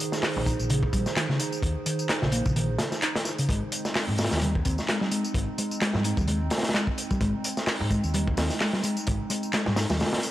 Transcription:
Already playing: ambient pad D#3 D#4 G#4 C5
0.00 closed hi-hat, tambourine
0.12 snare, tambourine
0.23 snare, clap, open hi-hat, tambourine
0.36 fingered electric bass A#1, low conga
0.46 picked electric bass D#4, kick, closed hi-hat, tambourine
0.59 fingered electric bass A#1, tambourine
0.70 picked electric bass C#3, closed hi-hat, tambourine, high conga
0.83 kick
0.93 fingered electric bass A#1, picked electric bass G3, kick, closed hi-hat, tambourine
1.06 snare, tambourine
1.16 picked electric bass D#3, snare, clap, closed hi-hat, tambourine
1.29 picked electric bass C#3, snare
1.39 picked electric bass D#4, closed hi-hat, tambourine
1.52 tambourine
1.63 fingered electric bass D#2, kick, closed hi-hat, tambourine
1.86 picked electric bass D#3, closed hi-hat, tambourine
1.99 tambourine
2.09 picked electric bass D#4, snare, clap, closed hi-hat, tambourine
2.22 fingered electric bass A#1, picked electric bass C#3, snare, low conga
2.32 picked electric bass A#3, closed hi-hat, tambourine
2.45 fingered electric bass A#1, picked electric bass C#3, kick, tambourine
2.56 picked electric bass D#3, closed hi-hat, tambourine, high conga
2.79 snare, closed hi-hat, tambourine, high conga
2.92 snare, tambourine
3.02 picked electric bass D#4, clap, closed hi-hat, tambourine
3.15 snare, closed hi-hat
3.25 snare, tambourine
3.38 picked electric bass C#3, closed hi-hat, tambourine
3.49 fingered electric bass G#1, picked electric bass G#3, ambient pad G#3 C4, kick, closed hi-hat, tambourine
3.72 closed hi-hat, tambourine
3.85 snare, tambourine
3.95 snare, clap, open hi-hat, tambourine
4.08 fingered electric bass G#2, low conga
4.17 picked electric bass G#3, snare, open hi-hat, tambourine
4.25 snare, open hi-hat
4.31 fingered electric bass D#2, snare, open hi-hat, tambourine
4.37 snare, open hi-hat
4.41 picked electric bass G3, closed hi-hat, tambourine, high conga
4.55 kick
4.65 fingered electric bass D#2, picked electric bass C4, kick, closed hi-hat, tambourine
4.78 snare, tambourine
4.88 picked electric bass G#3, snare, clap, closed hi-hat, tambourine
5.01 picked electric bass G3, snare
5.11 picked electric bass G#3, closed hi-hat, tambourine
5.24 tambourine
5.34 fingered electric bass G#1, kick, closed hi-hat, tambourine
5.58 picked electric bass G#3, closed hi-hat, tambourine
5.71 tambourine
5.81 picked electric bass G#3, snare, clap, closed hi-hat, tambourine
5.93 fingered electric bass G#2, picked electric bass G3, snare, low conga
6.04 picked electric bass D#4, closed hi-hat, tambourine
6.17 fingered electric bass D#2, picked electric bass G3, kick, tambourine
6.28 picked electric bass G#3, closed hi-hat, tambourine, high conga
6.50 snare, open hi-hat, tambourine
6.58 snare, open hi-hat
6.63 snare, open hi-hat, tambourine
6.69 snare, open hi-hat
6.74 picked electric bass G#3, snare, clap, closed hi-hat, tambourine
6.87 kick
6.98 closed hi-hat, tambourine
7.11 picked electric bass G3, kick, tambourine
7.21 fingered electric bass G#1, picked electric bass G#3, kick, closed hi-hat, tambourine
7.44 closed hi-hat, tambourine
7.57 snare, tambourine
7.67 snare, clap, open hi-hat, tambourine
7.81 fingered electric bass G#2, low conga
7.91 picked electric bass G#3, kick, closed hi-hat, tambourine
8.04 fingered electric bass D#2, tambourine
8.14 picked electric bass G3, closed hi-hat, tambourine, high conga
8.28 kick
8.37 fingered electric bass D#2, picked electric bass C4, snare, open hi-hat, tambourine
8.50 snare, tambourine
8.60 picked electric bass G#3, snare, clap, open hi-hat, tambourine
8.73 picked electric bass G3, snare
8.84 picked electric bass G#3, closed hi-hat, tambourine
8.97 tambourine
9.07 fingered electric bass G#1, kick, closed hi-hat, tambourine
9.30 picked electric bass G#3, closed hi-hat, tambourine
9.43 tambourine
9.53 picked electric bass G#3, snare, clap, closed hi-hat, tambourine
9.66 fingered electric bass G#2, picked electric bass G3, snare, low conga
9.76 picked electric bass D#4, snare, open hi-hat, tambourine
9.90 fingered electric bass D#2, picked electric bass G3, snare, open hi-hat, tambourine
10.00 picked electric bass G#3, snare, open hi-hat, tambourine, high conga
10.06 snare, open hi-hat
10.13 snare, open hi-hat
10.18 snare, open hi-hat
10.23 closed hi-hat, tambourine

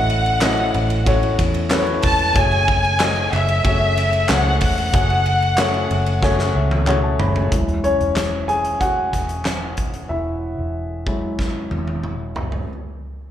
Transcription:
Already playing: fingered electric bass A1, upright piano A3 C#4 E4 F#4 A4 D#5 E5, violin section F#5
0.10 ride
0.26 ride
0.41 upright piano A3 C#4 E4 F#4 D#5, snare, clap, ride
0.57 ride
0.74 fingered electric bass A1, ride
0.90 ride
1.06 upright piano A3 C#4 E4 F#4 C#5, kick, ride
1.23 ride
1.38 fingered electric bass E2, kick, snare, ride
1.54 ride
1.70 upright piano A3 C#4 E4 F#4 B4, snare, clap, ride
1.78 upright piano C#5
1.87 ride
2.03 fingered electric bass E1, violin section A5, kick, open hi-hat, ride
2.19 ride
2.35 fingered electric bass F#1, upright piano C#3 A3 C#4 F#4 G#4 C#5, violin section G#5, kick, hi-hat pedal, ride
2.52 ride
2.68 kick, ride
2.84 ride
3.00 upright piano A3 C#4 F#4 G#4 D#5, snare, clap, ride
3.16 ride
3.33 fingered electric bass F#1, violin section E5, clap, ride
3.48 ride
3.64 fingered electric bass F#1, upright piano A3 C#4 F#4 G#4 C#5, kick, ride
3.97 snare, ride
4.13 ride
4.29 fingered electric bass C#2, upright piano A3 C#4 F#4 G#4 C#5, violin section F#5, snare, clap, ride
4.61 fingered electric bass E1, violin section F#5, kick, open hi-hat, ride
4.78 ride
4.93 fingered electric bass F#1, upright piano C#3 A3 C#4 F#4 G#4 C#5, kick, hi-hat pedal, ride
5.10 ride
5.26 ride
5.42 ride
5.58 upright piano A3 C#4 F#4 G#4 C#5, snare, clap, ride
5.74 ride
5.91 fingered electric bass F#1, ride
6.06 ride
6.22 upright piano A3 C#4 F#4 G#4 C#5, kick, snare
6.39 snare
6.55 fingered electric bass C#2, upright piano E5
6.71 high tom
6.87 upright piano A3 C#4 F#4 G#4 C#5 F#5, clap, mid tom
7.03 upright piano A5
7.20 fingered electric bass F#1, upright piano B5, floor tom
7.36 floor tom
7.52 fingered electric bass E1, upright piano F#3 G#3 E4, kick, closed hi-hat
7.69 closed hi-hat
7.84 upright piano C#4 C#5, closed hi-hat
8.01 fingered electric bass E1, closed hi-hat
8.16 snare, clap, closed hi-hat
8.48 upright piano G#4 G#5, closed hi-hat
8.65 closed hi-hat
8.80 upright piano F#4 F#5, kick, closed hi-hat
9.13 fingered electric bass E1, kick, snare, closed hi-hat
9.29 closed hi-hat
9.45 snare, clap, closed hi-hat
9.77 kick, closed hi-hat
9.94 closed hi-hat
10.09 fingered electric bass E1, upright piano E4 E5
10.59 fingered electric bass E1
11.07 upright piano F#3 G#3 E4, kick
11.39 kick, snare
11.71 fingered electric bass E1, high tom
11.88 high tom
12.04 mid tom
12.36 fingered electric bass F#1, floor tom
12.52 floor tom

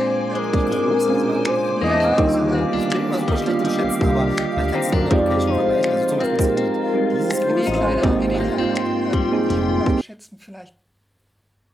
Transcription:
Already playing: clean electric guitar A#2 C4, synth keys G#3 C4 D4 F4, soft synth lead C5, ambient pad C5 G#5 D6
0.35 clean electric guitar G#3, soft synth lead A#4, closed hi-hat
0.54 synth keys G#3 C4 D4 G#4, kick, closed hi-hat
0.72 clean electric guitar G#3, closed hi-hat
1.08 synth keys G#3 C4 C#4 F4
1.16 synth keys D4
1.45 soft synth lead C5, finger snap, closed hi-hat
1.81 analog synth bass E2, clean electric guitar A#3, soft synth lead D#5
2.00 clean electric guitar C4
2.18 analog synth bass D#2, synth keys D3 G3 A#3 F4, clean electric guitar D#3, ambient pad G4 F5, kick, closed hi-hat
2.55 clean electric guitar C4
2.73 analog synth bass C2, synth keys G3 A#3 D4 F4, clean electric guitar D4
2.90 finger snap, closed hi-hat
3.28 clean electric guitar G3, synth keys D#5, kick, closed hi-hat
3.46 synth keys G3 A#3 D4 F4 F5, closed hi-hat
3.64 clean electric guitar G3, synth keys D#5, closed hi-hat
3.84 analog synth bass C2
4.01 analog synth bass C2, synth keys D3 G3 A#3 F4 G5, kick
4.20 synth keys F5
4.37 analog synth bass D2, synth keys D#5 G5, finger snap, closed hi-hat
4.57 analog synth bass D2
4.74 clean electric guitar C4, synth keys C5 A#5
4.92 analog synth bass F#2, clean electric guitar D4, synth keys A#4, kick
5.10 analog synth bass F2, clean electric guitar F3, synth keys G#3 C4 D#4 G4, ambient pad F4, soft synth lead D5, kick, closed hi-hat
5.47 clean electric guitar D#4, soft synth lead C5
5.66 analog synth bass A1
5.83 finger snap, closed hi-hat
6.20 clean electric guitar C4, soft synth lead A#4, closed hi-hat
6.39 synth keys G#3 C4 D#4 G4, kick, closed hi-hat
6.57 clean electric guitar C4, closed hi-hat
6.94 synth keys G3 C4 D#4 G4
7.00 synth keys G#3
7.30 soft synth lead C5, finger snap, closed hi-hat
7.67 analog synth bass A1, clean electric guitar D#4, soft synth lead C5
8.03 analog synth bass G#1, clean electric guitar G#2, synth keys A#3 C4 D#4 G4, ambient pad G5 C6, kick, closed hi-hat
8.40 clean electric guitar A#3
8.58 analog synth bass F1, synth keys A#3 C4 D#4 F4, clean electric guitar C4
8.76 finger snap, closed hi-hat
9.13 clean electric guitar G3, kick, closed hi-hat
9.31 synth keys A#3 C4 D#4 G#4
9.50 analog synth bass F1, clean electric guitar G3, closed hi-hat
9.86 analog synth bass G1, synth keys A#3 C4 D#4 G4, kick

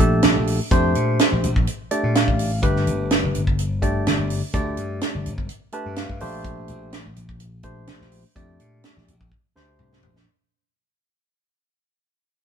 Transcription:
Already playing: slap bass A#1
0.00 tine electric piano A3 D4 G4 A4
0.23 slap bass A#1, snare, closed hi-hat
0.36 slap bass A#1
0.47 open hi-hat
0.71 slap bass F2, tine electric piano A3 D4 G4 C5, kick, closed hi-hat
0.95 slap bass A#2, closed hi-hat
1.19 snare, closed hi-hat
1.32 slap bass A#1
1.43 slap bass A#1, closed hi-hat
1.56 kick
1.67 closed hi-hat
1.91 tine electric piano A3 D4 G4 D5, closed hi-hat
2.03 slap bass A#2
2.15 tine electric piano F5, snare, closed hi-hat
2.28 slap bass A1, kick
2.39 open hi-hat
2.62 slap bass G1, tine electric piano A3 D4 G4 B4, kick, closed hi-hat
2.76 snare
2.87 slap bass G1, closed hi-hat
3.11 snare, closed hi-hat
3.24 slap bass F#1
3.35 slap bass G1, closed hi-hat
3.47 kick
3.59 closed hi-hat
3.82 tine electric piano A3 D4 G4 D5, kick, closed hi-hat
4.06 slap bass G1, snare, closed hi-hat
4.18 slap bass G1
4.30 open hi-hat
4.54 slap bass D2, tine electric piano A3 D4 G4 D5, kick, closed hi-hat
4.77 slap bass G2, closed hi-hat
5.01 snare, closed hi-hat
5.15 slap bass G1
5.26 slap bass G1, closed hi-hat
5.38 kick
5.49 closed hi-hat
5.72 tine electric piano A3 D4 G4 B4 A5, closed hi-hat
5.86 slap bass G2
5.96 tine electric piano F5, snare, closed hi-hat
6.09 slap bass G2, kick
6.20 slap bass A#1, tine electric piano A3 D4 G4 C5, open hi-hat
6.45 kick, closed hi-hat
6.68 slap bass A#1, closed hi-hat
6.93 snare, closed hi-hat
7.06 slap bass A1
7.16 slap bass A#1, closed hi-hat
7.29 kick
7.40 closed hi-hat
7.63 tine electric piano A3 D4 G4 C5, kick, closed hi-hat
7.87 slap bass A#1, snare, closed hi-hat
8.01 slap bass A#1, snare
8.12 open hi-hat
8.35 slap bass F2, tine electric piano A3 D4 G4 D5, kick, closed hi-hat
8.60 slap bass A#2, closed hi-hat
8.84 snare, closed hi-hat
8.97 slap bass A#1, snare
9.08 slap bass A#1, closed hi-hat
9.21 kick
9.32 kick
9.56 slap bass D2, tine electric piano A3 D4 G4 C5, snare
9.79 slap bass C2, mid tom
9.93 snare
10.03 slap bass A#1, floor tom
10.16 snare

